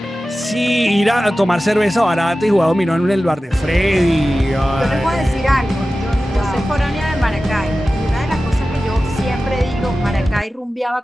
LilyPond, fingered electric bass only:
\new Staff \with { instrumentName = "Fingered electric bass" } { \clef bass \time 4/4 \key f \major \tempo 4 = 138 r1 | r1 | c,,8 c,,8 c,,8 f,,8 bes,,8 c,,8 g,,8 c,,8 | c,,8 c,,8 bes,,8 c,,8 c,,8 c,,8 c,,8 ees,,8 |
ees,,8 ees,,8 ees,,8 g,,8 c,,8 ees,,8 ees,,8 f,,8 | f,,8 f,,8 d,,8 f,,8 f,,8 f,,8 f,,8 bes,,8 | }